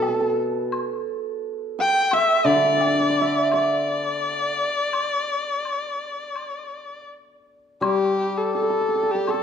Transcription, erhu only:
Already playing: A4
1.81 G5
2.14 E5
2.47 D5
3.55 D5
7.84 G4
8.38 A4
8.56 A4
9.11 G4
9.30 A4

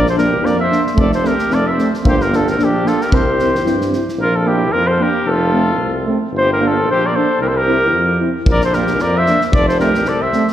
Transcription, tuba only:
Already playing: A#1
0.41 F2
0.96 F1
1.49 F1
2.04 G1
2.58 A#1
3.12 C2
3.65 G2
4.18 A#1
4.73 F2
5.26 F1
5.80 C2
6.33 G1
6.87 A#1
7.40 C2
7.93 F2
8.46 A#1
9.00 F2
9.50 F1
10.04 C2

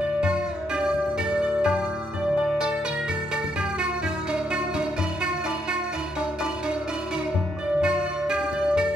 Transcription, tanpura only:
Already playing: D2 A2 D3
0.45 D2
1.07 A2
1.66 A2
2.28 D3
2.88 D3
3.48 D2
4.10 A2
4.71 D3
5.32 D3
5.94 D2
6.54 A2
7.13 D3
7.73 D3
8.32 D2

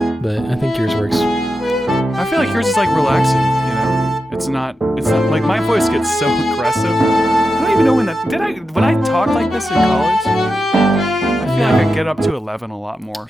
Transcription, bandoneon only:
0.62 E4 E5
0.87 E4 E5
1.12 G#4 G#5
1.62 B4 B5
1.87 A4 A5
2.13 G4 G5
2.63 B4 B5
2.75 A4 A5
5.06 C4 C5
5.42 D4 D5
5.55 E4 E5
6.03 G#4 G#5
6.64 A4 A5
9.02 C4 C5
9.26 D4 D5
9.40 E4 E5
9.52 F#4 F#5
9.59 G5
9.66 F#4 F#5
10.01 A4 A5
10.25 A4 A5
10.38 F#4 F#5
10.50 G4 G5
10.99 F4 F5
11.47 E4 E5

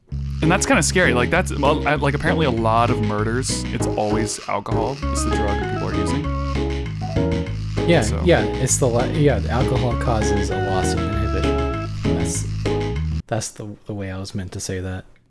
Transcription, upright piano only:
0.42 C#4 E4 G#4
1.03 C#4 E4 G#4
1.65 C#4 E4 A#4
2.26 C#4 E4 A#4
2.87 B3 D#4 G#4
3.49 B3 D#4 B4
3.80 D#4 F#4 G#4
4.11 D#4 F#4 G#4
4.72 D#4 F#4 G#4
5.33 C#4 E4 G#4
5.94 C#4 E4 G#4
6.55 C#4 E4 G#4
7.02 F#5
7.09 E5
7.15 C#4 E4 A#4 C#5
7.76 B3 D#4 G#4
8.38 B3 D#4 G#4
8.99 B3 D#4 F#4
9.60 B3 D#4 G#4
10.21 C#4 E4 G#4
10.82 C#4 E4 A#4
11.43 C#4 E4 G#4
12.04 C#4 E4 G#4
12.65 B3 D#4 G#4

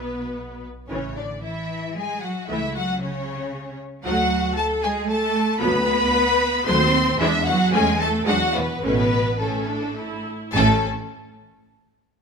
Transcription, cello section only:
Already playing: B2
0.91 C#3
1.17 D3
1.44 E3
1.96 G#3
2.23 F#3
2.48 E3
2.75 F#3
3.01 C#3
4.05 F#3
4.57 A3
4.83 G#3
5.09 A3
5.61 B3
6.67 C4
7.20 E3
7.48 F#3
7.75 G#3
8.02 A3
8.29 F#3
8.57 B2
8.85 B2
9.42 A2
10.56 A3

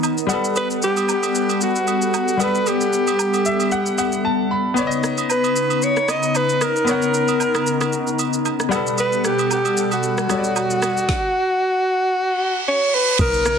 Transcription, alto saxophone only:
0.57 B4
0.84 G4
1.63 F#4
2.42 B4
2.68 G4
5.31 B4
5.84 C#5
6.10 D#5
6.36 B4
6.63 A#4
9.00 B4
9.26 G4
9.52 G4
9.93 F#4
12.68 C#5
12.94 B4
13.21 A#4

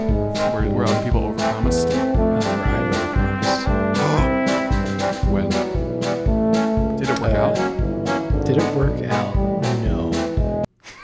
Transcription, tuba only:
0.09 G#2
0.60 G#2
1.12 A2
1.63 E2
2.14 F2
2.65 C2
3.16 G2
3.67 G2
4.19 C2
4.71 G2
5.23 E2
5.74 B1
6.26 A1
6.77 C#2
7.28 F#1
7.78 G1
8.30 G#1
8.82 B1
9.34 A1
9.85 E2
10.37 E1

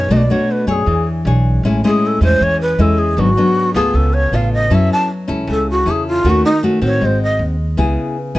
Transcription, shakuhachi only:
Already playing: C#5
0.12 D#5
0.17 D5
0.31 C#5
0.51 B4
0.69 A4
0.73 G#4
1.85 G#4
2.06 A4
2.24 C5
2.43 C#5
2.62 B4
2.81 A4
2.98 G#4
3.20 F#4
3.74 G#4
3.95 A4
4.14 C#5
4.35 F5
4.54 D#5
4.74 E5
4.93 A5
5.51 A4
5.71 F#4
5.91 G#4
6.07 F4
6.30 F#4
6.45 D#4
6.85 C#5
7.05 C5
7.23 D#5

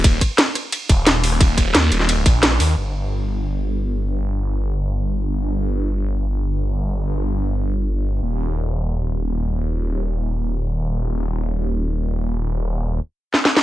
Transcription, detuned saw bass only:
0.04 D#1
0.89 D#1
1.75 D#2
1.92 D#1
2.26 A#1
2.60 D#2
2.77 G1
8.22 D#1

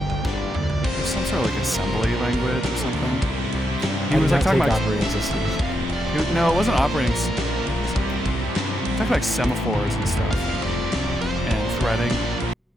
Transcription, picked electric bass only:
Already playing: G1
0.25 G1
0.55 D2
0.85 F1
1.15 F1
1.45 C2
1.74 F1
2.04 A#1
2.34 A#1
2.63 A#1
2.94 D2
3.22 C2
3.53 C2
3.83 G2
4.12 G#1
4.42 A1
4.71 A1
5.00 A1
5.30 G1
5.59 F1
5.89 F1
6.19 C2
6.48 F1
6.78 A#1
7.08 A#1
7.37 A#1
7.68 A#1
7.96 C2
8.26 C2
8.56 G2
8.86 A#1
9.15 A1
9.45 A1
9.74 A1
10.04 G1
10.33 F1
10.64 F1
10.94 C2
11.23 F1
11.51 A#1
11.81 A#1
12.12 A#1
12.42 A#1

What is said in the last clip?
there's some sort of like assembly language or something. I He did was like talking about operating systems. it- no, it wasn't operating, or was it? He talked about like semaphores and stuff, and threading.